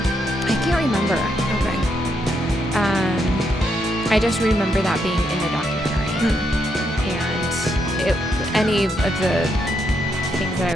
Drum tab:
CC |----------------|----------------|x---------------|----------------|
HH |x-x-x-x-x-x-x-x-|x-x-x-x-x-x-----|--x-x-xxx-xxx-xx|x-x-x-xxx-xxx-xx|
SD |----o----o--o---|----o----o--o-o-|----o------oo---|----o-------o---|
BD |o-----o-------o-|o-----o------o-o|o----o--o-o---o-|-----o--o-o---o-|

CC |----------------|----------------|
HH |x-x-x-xxx-xxx-xx|x-x-x-xxx-xxx-xx|
SD |----o-------o---|----o------oo---|
BD |-----o--o-o-----|o----o--o-------|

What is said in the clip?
I can't remember. Okay. Um, I just remember that being in the documentary, Mm. and it any of the things that I